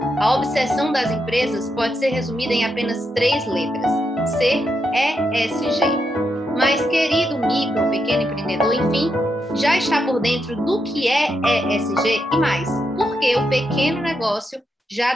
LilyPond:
\new Staff \with { instrumentName = "Upright piano" } { \time 3/4 \key a \major \tempo 4 = 175 << { gis''8 fis''8 gis''4 fis''4 | e''2.~ | e''2~ e''8 r8 | r8 a''4. fis''4 |
e''8 d''4 e''8 fis''4 | e''4. d''8 cis''4 | b'4. cis''8 b'4 | e''4 fis''4 e''4 |
d''4. cis''8 b'4 | b'2 a'4~ | a'2~ a'8 r8 | \key fis \minor r8 <d'' d'''>4. <cis'' cis'''>4 |
<b' b''>2 <a' a''>4 | <gis' gis''>2. | } \\ { d,4 <a d' fis'>4 <a d' fis'>4 | e,4 <a cis' a'>4 <a cis' a'>4 | e,4 <gis b e'>4 <gis b e'>4 | a,4 <a cis' e'>4 <a cis' e'>4 |
e,4 <a cis' e'>2 | gis,4 <b d' e'>4 <b d' e'>4 | gis,4 <b d' e'>2 | a,4 <a cis' e'>4 <a cis' e'>4 |
d,4 <a d' fis'>4 <e, gis d' e'>4 | a,4 <a cis' e'>4 <a cis' e'>4 | e,4 <a cis' e'>2 | fis,4 <a cis' fis'>2 |
cis,4 <a cis' fis'>2 | cis,4 <eis b d'>2 | } >> }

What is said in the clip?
a obsessão das empresas pode ser resumida em apenas três letras: C, E, S, G. Mas, querido micro, pequeno empreendedor, enfim, já está por dentro do que é ESG e mais, porque o pequeno negócio já